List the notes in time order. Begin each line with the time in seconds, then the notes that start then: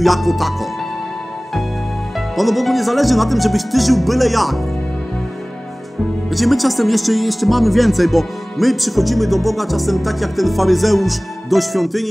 0.05 F#1 F#3 G#3 A3 E4 F#4 A5
0.42 B5
0.79 A5
1.53 G#1 F#3 G#3 B3 D#4 F#4 B4 G#5
2.15 G#1 E5
2.66 F#5
3.03 B1 A3 B3 C#4 D#4
3.39 F#5
3.76 D2 D3 F#3 C4 E4 F#4 E5
4.50 C#2 C#3 D#3 F#3 B3
5.12 B1
5.98 F#1 F#3 G#3 A3 E4 F#4 G#4
7.47 G#1 F#3 G#3 B3 D#4 F#4 B4
8.08 G#1
8.95 B1 A3 B3 C#4 D#4
9.68 D2 D3 F#3 C4 E4 F#4
10.42 F#1 F#3 G#3 A3 E4 A5
11.05 A1
11.55 E5